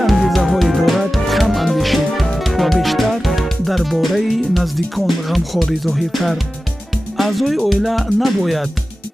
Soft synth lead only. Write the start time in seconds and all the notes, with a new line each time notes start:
Already playing: G5
0.11 G#5
0.37 G5
0.90 C#5
1.16 D5
1.43 F5
1.70 C5
1.96 D5
2.22 E5
2.48 F#5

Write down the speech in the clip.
ангезаҳое дорад кам андешид Ва бештар дар бораи наздикон ғамхорӣ зоҳир кард. аъзои оила набояд